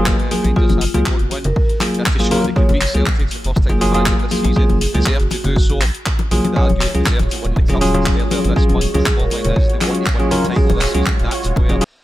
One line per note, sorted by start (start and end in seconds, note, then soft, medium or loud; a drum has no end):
0.00 0.13 F#1 medium
0.00 0.16 F#3 medium
0.00 0.16 A#3 medium
0.00 0.16 F4 medium
0.00 0.16 G#4 medium
0.06 kick loud
0.06 clap loud
0.06 muted conga medium
0.19 closed hi-hat soft
0.31 0.53 F#3 medium
0.31 0.53 A#3 medium
0.31 0.53 F4 medium
0.31 0.54 G#4 medium
0.31 open hi-hat medium
0.31 high conga medium
0.44 0.53 A#1 loud
0.44 closed hi-hat medium
0.44 muted conga medium
0.56 0.78 F#3 medium
0.56 0.78 A#3 medium
0.56 0.90 F4 medium
0.56 0.78 F4 medium
0.56 0.78 G#4 medium
0.56 kick loud
0.69 0.86 F#1 loud
0.69 closed hi-hat soft
0.69 high conga loud
0.81 open hi-hat loud
0.94 1.03 C#2 medium
0.94 1.07 F#3 medium
0.94 1.07 A#3 medium
0.94 1.16 F4 medium
0.94 1.07 F4 medium
0.94 1.07 G#4 medium
0.94 closed hi-hat medium
0.94 muted conga medium
0.94 low conga medium
1.06 kick loud
1.06 clap loud
1.19 1.28 F#1 medium
1.19 1.41 F#4 medium
1.19 closed hi-hat medium
1.31 open hi-hat medium
1.31 muted conga medium
1.44 1.53 F#1 medium
1.44 1.77 A#4 medium
1.44 closed hi-hat medium
1.44 low conga loud
1.56 kick loud
1.69 closed hi-hat medium
1.80 2.03 F#3 medium
1.80 2.03 A#3 medium
1.80 2.03 F4 medium
1.80 2.03 G#4 medium
1.80 clap medium
1.80 open hi-hat loud
1.80 muted conga medium
1.94 closed hi-hat medium
2.06 kick loud
2.06 clap loud
2.19 2.29 F#3 medium
2.19 2.29 A#3 medium
2.19 2.29 F4 medium
2.19 2.30 G#4 loud
2.19 closed hi-hat soft
2.19 muted conga soft
2.31 2.45 F#3 loud
2.31 2.45 A#3 medium
2.31 2.45 F4 medium
2.31 2.45 A#4 loud
2.31 open hi-hat loud
2.31 low conga medium
2.44 closed hi-hat medium
2.44 high conga medium
2.56 2.70 F#3 medium
2.56 2.70 A#3 medium
2.56 2.70 F4 medium
2.56 2.70 G#4 loud
2.56 2.90 C#5 loud
2.56 kick loud
2.69 2.86 F#1 loud
2.69 closed hi-hat soft
2.69 muted conga medium
2.69 high conga medium
2.81 clap medium
2.81 open hi-hat loud
2.94 3.03 C#2 medium
2.94 3.07 F#3 medium
2.94 3.07 A#3 medium
2.94 3.07 F4 medium
2.94 3.07 G#4 medium
2.94 closed hi-hat medium
3.06 kick loud
3.06 clap loud
3.06 muted conga medium
3.19 3.28 F#1 medium
3.19 closed hi-hat soft
3.31 open hi-hat medium
3.44 3.53 F#1 medium
3.44 closed hi-hat medium
3.56 4.13 F#1 medium
3.56 kick loud
3.56 muted conga medium
3.69 3.79 F#3 medium
3.69 3.79 A#3 medium
3.69 3.79 F4 medium
3.69 3.80 G#4 medium
3.69 closed hi-hat soft
3.69 low conga loud
3.81 3.92 F#3 loud
3.81 3.92 A#3 medium
3.81 3.93 F4 medium
3.81 3.93 G#4 loud
3.81 open hi-hat loud
3.81 high conga medium
3.94 4.15 F#3 medium
3.94 4.16 A#3 medium
3.94 4.16 F4 medium
3.94 4.16 G#4 loud
3.94 closed hi-hat medium
3.94 muted conga soft
3.94 low conga medium
4.06 kick loud
4.06 clap loud
4.19 closed hi-hat soft
4.31 4.53 F#3 medium
4.31 4.53 A#3 medium
4.31 4.53 F4 medium
4.31 4.53 G#4 medium
4.31 open hi-hat loud
4.31 high conga medium
4.44 4.53 A#1 loud
4.44 closed hi-hat medium
4.44 muted conga medium
4.56 4.78 F#3 medium
4.56 4.78 A#3 medium
4.56 4.78 F4 medium
4.56 4.90 G#4 loud
4.56 4.78 G#4 medium
4.56 kick loud
4.69 4.86 F#1 loud
4.69 closed hi-hat soft
4.69 high conga medium
4.81 open hi-hat loud
4.81 muted conga soft
4.94 5.03 C#2 medium
4.94 5.07 F#3 medium
4.94 5.07 A#3 medium
4.94 5.07 F4 medium
4.94 5.16 G#4 medium
4.94 5.07 G#4 medium
4.94 closed hi-hat medium
4.94 low conga medium
5.06 kick loud
5.06 clap loud
5.19 5.27 F#1 medium
5.19 5.41 F#4 medium
5.19 closed hi-hat medium
5.31 open hi-hat loud
5.31 muted conga medium
5.44 5.83 F#1 medium
5.44 5.77 F#4 medium
5.44 closed hi-hat medium
5.44 low conga medium
5.56 kick loud
5.70 closed hi-hat medium
5.70 muted conga soft
5.81 5.90 A#1 medium
5.81 clap medium
5.81 open hi-hat loud
5.95 closed hi-hat medium
6.06 kick loud
6.06 clap loud
6.19 closed hi-hat soft
6.19 muted conga medium
6.31 6.40 A#1 medium
6.31 6.53 F#3 loud
6.31 6.53 A#3 medium
6.31 6.53 F4 medium
6.31 6.53 G#4 loud
6.31 open hi-hat loud
6.31 low conga medium
6.44 closed hi-hat medium
6.44 high conga medium
6.56 6.70 F#3 loud
6.56 11.84 G#3 medium
6.56 6.70 C#4 medium
6.56 11.84 F4 medium
6.56 6.70 F4 medium
6.56 11.84 F#4 medium
6.56 6.70 G#4 loud
6.56 11.84 C#5 medium
6.56 6.90 C#5 loud
6.56 kick loud
6.69 6.86 D#1 loud
6.69 closed hi-hat soft
6.69 muted conga soft
6.69 high conga medium
6.81 clap medium
6.81 open hi-hat loud
6.94 7.03 C#2 medium
6.94 7.07 F#3 medium
6.94 7.07 C#4 medium
6.94 7.07 F4 medium
6.94 7.07 G#4 medium
6.94 closed hi-hat medium
7.06 kick loud
7.06 clap loud
7.19 7.28 D#1 medium
7.19 closed hi-hat soft
7.19 muted conga medium
7.31 open hi-hat medium
7.45 7.53 D#1 medium
7.45 closed hi-hat medium
7.56 8.13 D#1 medium
7.56 kick loud
7.56 muted conga medium
7.69 7.79 F#3 medium
7.69 7.79 C#4 medium
7.69 7.79 F4 medium
7.69 7.80 G#4 medium
7.69 closed hi-hat medium
7.69 low conga medium
7.81 7.92 F#3 medium
7.81 7.92 C#4 medium
7.81 7.93 F4 medium
7.81 7.93 G#4 loud
7.81 open hi-hat loud
7.81 high conga medium
7.94 8.15 F#3 medium
7.94 8.16 C#4 medium
7.94 8.16 F4 medium
7.94 8.16 G#4 loud
7.94 closed hi-hat medium
7.94 low conga medium
8.06 kick loud
8.06 clap loud
8.06 muted conga medium
8.19 closed hi-hat soft
8.31 8.53 F#3 medium
8.31 8.53 C#4 medium
8.31 8.53 F4 medium
8.31 8.54 G#4 medium
8.31 open hi-hat loud
8.31 high conga medium
8.44 8.53 G#1 loud
8.44 closed hi-hat medium
8.44 muted conga soft
8.56 8.78 F#3 medium
8.56 8.78 C#4 medium
8.56 8.78 F4 medium
8.56 8.90 G#4 medium
8.56 8.78 G#4 medium
8.56 kick loud
8.69 8.86 D#1 loud
8.69 closed hi-hat soft
8.69 high conga medium
8.81 open hi-hat loud
8.94 9.03 C#2 medium
8.94 9.07 F#3 medium
8.94 9.07 C#4 medium
8.94 9.07 F4 medium
8.94 9.16 G#4 medium
8.94 9.07 G#4 medium
8.94 closed hi-hat medium
8.94 muted conga medium
8.94 low conga medium
9.06 kick loud
9.06 clap loud
9.19 9.28 D#1 medium
9.19 9.41 A#4 medium
9.19 closed hi-hat medium
9.30 open hi-hat medium
9.30 muted conga soft
9.44 9.53 D#1 medium
9.44 9.77 C#5 medium
9.44 closed hi-hat medium
9.44 low conga medium
9.56 kick loud
9.70 closed hi-hat medium
9.81 10.03 F#3 medium
9.81 10.03 C#4 medium
9.81 10.03 F4 medium
9.81 10.03 G#4 medium
9.81 clap medium
9.81 open hi-hat loud
9.81 muted conga medium
9.95 closed hi-hat medium
10.06 kick loud
10.06 clap loud
10.19 10.29 F#3 medium
10.19 10.29 C#4 medium
10.19 10.29 F4 medium
10.19 10.30 G#4 loud
10.19 closed hi-hat soft
10.19 muted conga soft
10.31 10.45 F#3 loud
10.31 10.45 C#4 medium
10.31 10.45 F4 medium
10.31 10.45 A#4 loud
10.31 open hi-hat medium
10.31 low conga medium
10.44 closed hi-hat medium
10.44 high conga medium
10.56 10.70 F#3 medium
10.56 10.70 C#4 medium
10.56 10.70 F4 medium
10.56 10.90 G#4 loud
10.56 10.70 G#4 loud
10.56 kick loud
10.69 10.86 D#1 loud
10.69 closed hi-hat soft
10.69 muted conga medium
10.69 high conga medium
10.81 clap medium
10.81 open hi-hat loud
10.94 11.03 C#2 medium
10.94 11.07 F#3 medium
10.94 11.07 C#4 medium
10.94 11.07 F4 medium
10.94 11.07 G#4 medium
10.94 closed hi-hat medium
11.06 kick loud
11.06 clap loud
11.06 muted conga medium
11.19 11.28 D#1 medium
11.19 closed hi-hat medium
11.31 open hi-hat medium
11.44 11.53 D#1 medium
11.44 closed hi-hat medium
11.56 11.84 D#1 medium
11.56 kick loud
11.56 muted conga medium
11.69 11.79 F#3 medium
11.69 11.79 C#4 medium
11.69 11.79 F4 medium
11.69 11.80 G#4 medium
11.69 closed hi-hat medium
11.69 low conga medium
11.81 11.84 F#3 loud
11.81 11.84 C#4 medium
11.81 11.84 F4 medium
11.81 open hi-hat medium